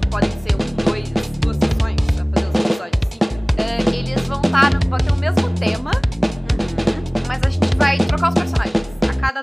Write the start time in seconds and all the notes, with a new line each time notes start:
Already playing: C2
0.03 kick
0.12 G1, closed hi-hat
0.22 snare
0.30 D1, closed hi-hat
0.49 D1, kick, closed hi-hat
0.60 snare
0.67 closed hi-hat
0.79 snare
0.87 snare, closed hi-hat
1.05 closed hi-hat
1.16 snare
1.23 closed hi-hat
1.34 closed hi-hat
1.42 D2, kick, closed hi-hat
1.53 closed hi-hat
1.61 snare, closed hi-hat
1.71 kick
1.80 kick, closed hi-hat
1.98 kick, open hi-hat
2.09 kick
2.18 closed hi-hat
2.37 snare, closed hi-hat
2.55 snare, closed hi-hat
2.59 snare, closed hi-hat
2.65 snare, closed hi-hat
2.70 snare, closed hi-hat
2.74 closed hi-hat
2.93 kick, closed hi-hat
3.03 kick
3.12 closed hi-hat
3.21 snare
3.30 A1, closed hi-hat
3.49 F1, kick, closed hi-hat
3.59 snare
3.68 closed hi-hat
3.79 snare
3.87 snare, closed hi-hat
4.06 closed hi-hat
4.16 snare
4.25 closed hi-hat
4.34 closed hi-hat
4.43 F2, snare, closed hi-hat
4.53 closed hi-hat
4.62 snare, closed hi-hat
4.72 kick
4.81 kick, closed hi-hat
4.99 kick, open hi-hat
5.09 kick
5.18 closed hi-hat
5.37 snare, closed hi-hat
5.56 closed hi-hat
5.66 snare
5.74 D#1, closed hi-hat
5.93 kick, closed hi-hat
6.04 kick
6.12 A#1, closed hi-hat
6.23 snare
6.30 F1, closed hi-hat
6.49 F1, kick, closed hi-hat
6.59 snare
6.68 closed hi-hat
6.78 snare
6.87 snare, closed hi-hat
7.06 closed hi-hat
7.15 snare
7.25 closed hi-hat
7.34 closed hi-hat
7.43 F2, kick, closed hi-hat
7.54 closed hi-hat
7.62 snare, closed hi-hat
7.72 kick
7.81 snare, closed hi-hat
7.99 snare, closed hi-hat
8.09 kick
8.18 closed hi-hat
8.36 snare, closed hi-hat
8.55 kick, closed hi-hat
8.65 snare
8.74 D#1, snare
8.84 closed hi-hat
9.02 C2, snare
9.12 closed hi-hat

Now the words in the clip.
podem ser um, dois, duas sessões, fazer os episódiozinhos, ah, eles vão tá, no- vão ter o mesmo tema, Uhum. mas a gente vai trocar os personagens. A cada